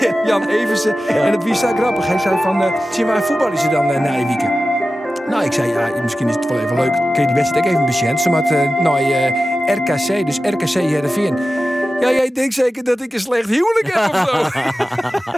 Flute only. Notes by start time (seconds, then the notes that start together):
0.05 E5
0.25 D5
1.08 E5
1.51 G5
2.33 A5
2.54 F5
2.74 D#5
3.57 F5
3.97 G5
4.38 F5
4.82 D#5
5.05 C5
5.29 D5
6.27 D#5
6.77 F5
10.80 D5
11.07 D#5
11.33 D5